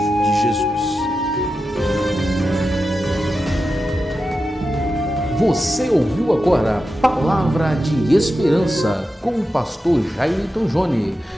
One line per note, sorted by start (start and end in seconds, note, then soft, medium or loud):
0.00 2.09 G#2 medium
0.00 0.32 D#4 soft
0.00 0.99 G#5 medium
0.20 0.52 C5 soft
0.40 0.71 D#4 soft
0.59 0.91 F#4 soft
0.79 1.10 D#4 soft
0.98 1.18 C#4 soft
0.98 1.44 A#5 medium
1.18 1.48 D#4 soft
1.36 1.67 F#4 soft
1.56 1.75 G#4 soft
1.74 2.05 F#4 soft
1.74 2.15 C5 medium
1.94 2.13 D#4 soft
2.13 4.58 F#2 soft
2.13 3.36 C#5 medium
2.34 2.65 D#4 soft
2.53 2.85 C#5 soft
2.74 3.06 D#4 soft
2.93 3.26 G#4 soft
3.14 3.48 D#4 soft
3.35 3.56 C#4 soft
3.35 4.20 D#5 medium
3.56 3.90 D#4 soft
3.77 4.11 G#4 soft
3.97 4.19 A#4 soft
4.18 4.53 G#4 soft
4.18 4.61 F#5 medium
4.40 4.62 D#4 soft
4.61 7.15 C#2 soft
4.61 5.90 F5 medium
4.82 5.18 D#4 soft
5.05 5.41 C#5 soft
5.27 5.62 D#4 soft
5.50 5.84 G#4 soft
5.71 6.05 D#4 soft
5.93 6.14 C#4 soft
6.14 6.48 D#4 soft
6.35 6.69 G#4 soft
6.56 6.78 A#4 soft
6.79 7.12 G#4 soft
6.99 7.20 D#4 soft
7.20 8.93 D#2 medium
7.40 7.71 A#2 soft
7.59 7.91 C#4 soft
7.80 8.11 D#4 soft
8.00 8.31 F#4 soft
8.19 8.50 A#4 soft
8.38 8.69 F#4 soft
8.38 8.60 A#4 medium
8.58 8.88 D#4 soft
8.58 8.78 C#5 medium
8.77 8.93 F#4 soft
8.77 8.93 C5 medium